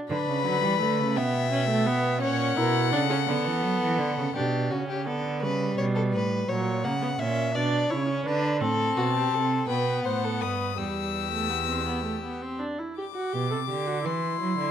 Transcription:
0.09 cello D3, viola D4, violin B4 B5
0.27 cello C#3
0.45 cello D3, viola F#3
0.62 cello E3, viola G3
0.81 cello D3, viola A3
0.99 cello C#3
1.16 cello B2, viola B3, violin E5 G5
1.51 viola C#4
1.69 viola A3
1.86 viola B3
2.21 cello A#2, viola C#4, violin C#5 F#5
2.57 cello B2, viola E4, violin A#4
2.92 cello C#3, viola D4, violin A4
3.10 viola C#4
3.27 cello D3, viola B3
3.46 cello E3
3.63 cello F#3
3.81 cello E3
3.99 cello D3
4.17 cello C#3
4.35 cello B2, viola D4, violin G4
4.70 cello C#3, viola C#4, violin F#4
4.88 violin G4
5.07 cello D3, viola B3, violin A4
5.42 cello C#3, viola G3, violin B4
5.78 cello B2, violin C#5
5.95 violin A4
6.13 cello A2, violin B4
6.49 cello A#2, viola F#3, violin C#5
6.84 cello C#3, viola A#3, violin F#5
7.02 viola B3
7.19 cello A#2, viola C#4, violin E5
7.54 cello B2, viola D4, violin D5
7.90 cello C#3, viola E4, violin C#5
8.08 viola C#4
8.25 cello D3, viola D4, violin B4
8.61 cello A2, viola C4, violin A4 A5
8.97 cello B2, violin F#4
9.15 violin G4
9.33 cello C3, violin A4
9.69 cello B2, viola B3, violin B4 G5
10.04 cello A2, violin C5 F#5
10.24 violin A4
10.41 cello G2, violin B4 D#6
10.77 cello E2, viola G3, violin G4 E6
11.32 viola A3
11.49 viola B3
11.68 viola C4
11.87 viola B3
12.05 viola A3
12.24 viola B3
12.42 viola C4
12.59 viola D4
12.78 viola E4
12.98 viola G4, violin D6
13.15 viola F#4
13.33 cello B2, viola G4
13.50 cello C3, viola A4
13.68 cello D3, viola G4
13.86 viola F#4
14.04 cello E3, viola E4, violin C6
14.41 cello F#3
14.58 cello D3

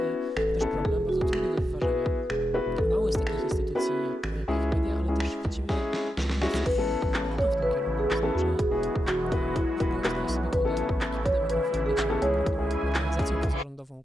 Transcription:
Already playing: grand piano B3 C#4 E4 F#4, marimba B4
0.37 analog synth bass A1, marimba A4, finger snap
0.61 grand piano B3 C#4 E4 A4
0.73 analog synth bass F#1
0.85 analog synth bass E1, marimba G#4, kick
1.09 marimba F#4
1.21 grand piano B3 E4 F#4 G#4, kick
1.33 finger snap
1.58 analog synth bass E1, kick
1.81 grand piano B3 E4 F#4 G#4, marimba B4, kick
2.06 kick
2.30 analog synth bass E1, marimba G#4, finger snap
2.54 grand piano B3 E4 F#4 B4, marimba B4
2.66 analog synth bass E1
2.79 analog synth bass A1, marimba A4, kick
2.91 marimba A4
3.15 grand piano B3 C#4 E4 A4, kick
3.27 marimba G#4, finger snap
3.39 marimba F#4
3.51 analog synth bass A1, kick
3.75 grand piano B3 C#4 E4 B4, marimba F#4
4.24 analog synth bass A1, finger snap
4.48 analog synth bass C#2, grand piano G#3 C#4 E4 G#4
4.72 marimba E4, kick
5.08 grand piano G#3 C#4 E4 G#4
5.20 finger snap
5.45 analog synth bass C#2, kick
5.69 grand piano G#3 C#4 E4 G#4, kick, snare
5.93 snare
6.17 analog synth bass C#2, snare
6.29 snare
6.41 grand piano G#3 C#4 E4 F#4, snare
6.54 analog synth bass C#2, snare
6.66 analog synth bass A1, supersaw synth C#3 E3 A3 B3 E4, marimba B4, kick, crash
6.78 grand piano B3 C#4 E4 A4
7.02 analog synth bass A1, kick
7.14 clap
7.38 marimba C#5, kick
7.62 marimba B4
7.87 analog synth bass A1
7.99 marimba G#4
8.11 analog synth bass A1, clap
8.23 grand piano B3 C#4 E4 A4
8.35 analog synth bass E2, marimba F#4
8.59 analog synth bass E1, supersaw synth F#3 G#3 F#4, marimba G#4, kick, closed hi-hat
8.71 grand piano B3 E4 F#4 G#4
8.83 closed hi-hat
8.96 analog synth bass E1, kick
9.07 marimba F#4, clap, closed hi-hat
9.32 grand piano B3 E4 F#4 B4, kick, closed hi-hat
9.56 marimba E4, kick, closed hi-hat
9.80 analog synth bass E1, grand piano B3 E4 F#4 B4, kick, closed hi-hat
10.04 analog synth bass E1, grand piano B3 E4 F#4 B4, clap, closed hi-hat
10.28 analog synth bass B1, closed hi-hat
10.53 analog synth bass A1, supersaw synth C#3 A3 E4, marimba B4, kick, closed hi-hat
10.65 grand piano B3 C#4 E4 A4
10.77 closed hi-hat
10.89 analog synth bass A1, kick
11.01 clap, closed hi-hat
11.25 marimba C#5, kick, closed hi-hat
11.49 marimba B4, closed hi-hat
11.74 analog synth bass A1, closed hi-hat
11.86 marimba G#4
11.98 analog synth bass A1, clap, closed hi-hat
12.10 grand piano B3 C#4 E4 A4
12.22 analog synth bass C#2, grand piano G#3 C#4 E4 G#4, marimba C#5, supersaw synth G#5, closed hi-hat
12.46 analog synth bass C#2, kick, closed hi-hat
12.58 grand piano G#3 C#4 E4 G#4
12.71 closed hi-hat
12.83 analog synth bass C#2
12.94 clap, closed hi-hat
13.19 grand piano G#3 C#4 E4 G#4, kick, closed hi-hat
13.43 kick, closed hi-hat, reverse cymbal

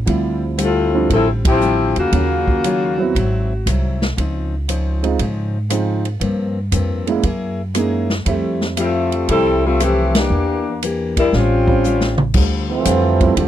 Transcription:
0.06 upright bass D2, steel-string acoustic guitar D3 G3 C4 F4, grand piano F3 G3 C4 E4, kick, ride
0.58 steel-string acoustic guitar D3 G3 C4 F4, hi-hat pedal, ride
0.63 saxophone section A3 C4 E4 F4
0.95 grand piano F3 G3 C4 D4
1.09 upright bass A1, steel-string acoustic guitar D3 G3 C4 F4, saxophone section F3 C4 A4, kick, ride
1.13 saxophone section E4
1.45 saxophone section F3 C4 E4 G4, kick, ride
1.61 steel-string acoustic guitar D3 G3 C4 F4, hi-hat pedal
1.96 upright bass E2, saxophone section C#3 A#3 F4 F#4, ride
2.12 upright bass D#2, steel-string acoustic guitar D#3 F#3 C#4 F4, grand piano F#3 A#3 C#4 F5, kick, ride
2.48 kick
2.64 steel-string acoustic guitar D#3 F#3 C#4 F4, hi-hat pedal, ride
2.98 grand piano F#3 B3 C4 E4
3.15 upright bass G#1, steel-string acoustic guitar G#2 F#3 C4 E4, kick, ride
3.66 upright bass C2, steel-string acoustic guitar G#2 F#3 C4 E4, cross-stick, hi-hat pedal, ride
4.02 snare
4.16 upright bass C#2, steel-string acoustic guitar C#3 F3 C4 D#4, kick, ride
4.68 steel-string acoustic guitar C#3 F3 C4 D#4, hi-hat pedal, ride
5.03 grand piano G#3 C4 D#4 F4, ride
5.19 upright bass G#2, steel-string acoustic guitar C#3 F3 C4 D#4, kick, ride
5.69 steel-string acoustic guitar C#3 F3 C4 D#4, grand piano G#3 C4 D#4 F4, cross-stick, hi-hat pedal, ride
6.05 ride
6.20 steel-string acoustic guitar G2 F3 A#3 C4, upright bass G2, kick, ride
6.72 upright bass F2, steel-string acoustic guitar G2 F3 A#3 C4, hi-hat pedal, ride
7.07 grand piano G#3 A#3 C#4 E4, ride
7.22 upright bass F#2, steel-string acoustic guitar F#3 A#3 E4 G#4, kick, ride
7.74 steel-string acoustic guitar F#3 A#3 E4 G#4, grand piano G#3 A#3 C#4 D#4, cross-stick, hi-hat pedal, ride
8.10 snare
8.25 upright bass F2, steel-string acoustic guitar F3 A3 E4 G4, grand piano G3 A3 C4 E5, kick, ride
8.61 snare
8.77 steel-string acoustic guitar F3 A3 E4 G4, saxophone section G3 A3 C4 F4, hi-hat pedal, ride
9.12 ride
9.27 upright bass C2, steel-string acoustic guitar F3 A3 E4 G4, saxophone section G3 C4 E4 A4, kick, ride
9.66 saxophone section G3 A3 C4 F4
9.80 saxophone section E3 A3 C4 G4, steel-string acoustic guitar F3 A3 E4 G4, cross-stick, hi-hat pedal, ride
10.15 saxophone section E3 A#3 D4 G4, snare, ride
10.30 upright bass E2, steel-string acoustic guitar E3 A#3 D4 G4
10.82 steel-string acoustic guitar E3 A#3 D4 G4, hi-hat pedal, ride
11.17 saxophone section G3 D4 E4 A#4, kick, ride
11.33 upright bass A1, steel-string acoustic guitar A2 G3 C#4 F4, saxophone section G3 C4 C#4 F4, kick, snare
11.67 grand piano G3 C4 C#4 F4, kick
11.84 steel-string acoustic guitar A2 G3 C#4 F4, hi-hat pedal
12.00 snare
12.18 mid tom
12.34 upright bass D2, steel-string acoustic guitar D3 G3 C4 F4, kick, crash
12.69 trombone section E3 F3 A3 C4
12.85 upright bass F2, steel-string acoustic guitar D3 G3 C4 F4, kick, hi-hat pedal, ride
13.21 grand piano F3 G3 A3 C4 E4, kick, ride
13.36 upright bass E2, steel-string acoustic guitar D3 G3 C4 F4, trombone section A3 C4 D4 F4, kick, ride

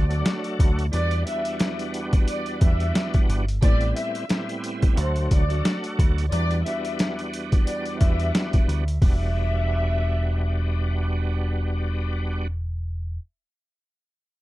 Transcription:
Already playing: picked electric bass D2, violin section D5
0.09 tonewheel organ F#3 A3 D4 F#4, closed hi-hat
0.26 snare, closed hi-hat
0.44 closed hi-hat
0.59 picked electric bass D2, kick, closed hi-hat
0.79 closed hi-hat
0.91 tonewheel organ E2 G3 B3 D4 F#4, picked electric bass E2, violin section D5, closed hi-hat
1.11 closed hi-hat
1.25 tonewheel organ E2 G3 B3 D4 F#4, violin section E5, closed hi-hat
1.45 closed hi-hat
1.60 snare, closed hi-hat
1.79 closed hi-hat
1.94 closed hi-hat
2.13 kick, closed hi-hat
2.28 violin section D5, closed hi-hat
2.46 closed hi-hat
2.61 picked electric bass E2, violin section E5, kick, closed hi-hat
2.80 closed hi-hat
2.95 snare, closed hi-hat
3.14 kick, closed hi-hat
3.29 picked electric bass G1, closed hi-hat
3.48 closed hi-hat
3.61 picked electric bass A1, tonewheel organ A2 G3 B3 C4 E4, violin section D5, kick, closed hi-hat
3.81 closed hi-hat
3.96 violin section E5, closed hi-hat
4.15 closed hi-hat
4.29 tonewheel organ A2 G3 B3 C4 E4, snare, closed hi-hat
4.49 closed hi-hat
4.64 closed hi-hat
4.82 kick, closed hi-hat
4.96 picked electric bass D2, tonewheel organ F#3 A3 D4 F#4, violin section C5, closed hi-hat
5.16 closed hi-hat
5.31 picked electric bass D2, violin section D5, kick, closed hi-hat
5.48 tonewheel organ F#3 A3 D4 F#4, closed hi-hat
5.65 snare, closed hi-hat
5.84 closed hi-hat
5.99 picked electric bass D2, kick, closed hi-hat
6.18 closed hi-hat
6.30 tonewheel organ E2 G3 B3 D4 F#4, picked electric bass E2, violin section D5, closed hi-hat
6.51 closed hi-hat
6.64 tonewheel organ E2 G3 B3 D4 F#4, violin section E5, closed hi-hat
6.85 closed hi-hat
6.99 snare, closed hi-hat
7.19 closed hi-hat
7.34 closed hi-hat
7.52 kick, closed hi-hat
7.67 violin section D5, closed hi-hat
7.86 closed hi-hat
8.00 picked electric bass E2, violin section E5, kick, closed hi-hat
8.20 closed hi-hat
8.35 snare, closed hi-hat
8.53 kick, closed hi-hat
8.68 picked electric bass D2, closed hi-hat
8.88 closed hi-hat
9.01 picked electric bass E1, tonewheel organ G3 B3 D4 F#4, violin section E5, kick, open hi-hat

